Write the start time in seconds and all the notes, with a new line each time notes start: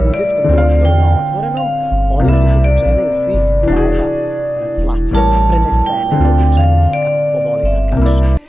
Already playing: A2 G3 A#4 E5
0.00 A#1
0.14 D5
0.44 D2 D3
0.49 C4
0.53 F4
0.58 F5
0.84 E2 G5
1.57 F5
1.91 G1
2.20 C3
2.24 C2 A#3
2.28 E4 E5
2.33 D5
2.64 D5
2.85 A#1
3.33 G1
3.63 E3
3.68 E1 D4
3.72 F#4
3.76 G#4
4.77 E1
5.11 A1 A2 G3 A5
5.16 A#4 C#5
5.71 A#1
5.86 G5
6.12 D3
6.16 D2 C4
6.21 F4
6.25 D5
6.55 E2 F5
6.93 D5
7.63 G1 E5
7.92 C3
7.97 C2 A#3
8.01 E4
8.06 D5